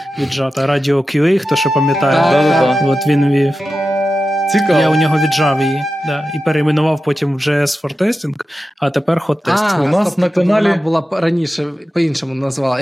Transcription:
0.00 0.26 G5 medium
1.44 1.96 A5 medium
1.94 3.58 G3 soft
1.94 3.52 G5 medium
3.59 9.66 G3 soft
3.65 8.41 D4 soft
3.70 7.70 G4 soft
3.70 3.77 A5 medium
3.76 6.88 G5 medium

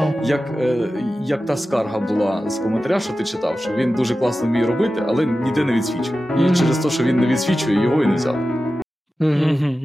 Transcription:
0.02 0.18 E3 medium
0.02 1.51 C#5 medium
0.18 0.33 D#3 medium
0.34 0.49 C#3 soft
0.49 0.64 D#3 soft
0.64 0.79 E3 soft
0.80 0.94 F#3 medium
0.96 1.39 G#3 medium
1.40 1.55 E3 medium
1.55 1.70 F#3 soft
1.70 1.85 G#3 medium
1.86 2.05 C#4 medium
2.01 2.16 B3 medium
2.16 2.31 A3 medium
2.16 2.34 D#4 medium
2.30 2.45 G#3 soft
2.46 2.61 C#4 medium
2.46 2.64 E4 medium
2.60 2.75 B3 medium
2.76 3.63 A3 medium
2.76 2.95 F#4 medium
3.06 3.24 G#4 medium
3.35 3.50 A4 medium
3.50 3.64 B4 medium
3.64 3.79 G#3 medium
3.64 3.83 C5 medium
3.79 3.94 F#3 medium
3.94 4.09 G#3 soft
3.94 4.13 G#4 medium
4.09 4.24 C4 medium
4.24 4.38 C#4 medium
4.24 4.42 F#4 medium
4.39 4.53 D#4 medium
4.55 4.68 C#4 medium
4.55 5.40 E4 medium
4.69 4.83 B3 medium
4.83 4.98 A3 medium
4.99 5.12 G#3 medium
5.12 5.27 A3 medium
5.28 5.42 B3 medium
5.42 5.60 G#2 medium
5.42 5.56 G#4 medium
5.57 5.71 F#4 medium
5.71 5.90 A#2 medium
5.71 5.85 E4 medium
5.86 6.00 D#4 medium
5.99 6.18 B2 medium
5.99 6.14 G#4 medium
6.14 6.29 F#4 medium
6.29 6.48 C#3 medium
6.29 7.16 E4 medium
6.59 6.78 D#3 loud
6.89 7.03 E3 medium
7.03 7.18 F#3 medium
7.18 7.36 G3 medium
7.18 7.33 D#4 medium
7.32 7.47 C#4 medium
7.47 7.66 D#3 medium
7.47 7.62 D#4 medium
7.61 7.76 G4 medium
7.75 7.95 C#3 medium
7.75 7.91 G#4 medium
7.90 8.05 A#4 medium
8.05 8.82 B2 medium
8.05 8.21 G#4 medium
8.20 8.35 F#4 medium
8.34 8.50 E4 medium
8.49 8.65 D#4 medium
8.65 8.80 E4 medium

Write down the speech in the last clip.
як е, як та скарга була з коментаря, що ти читав, що він дуже класно вміє робити, але ніде не відсвічує. І mm-hmm. через те, що він не відсвічує, його і не взяли. Mm-hmm.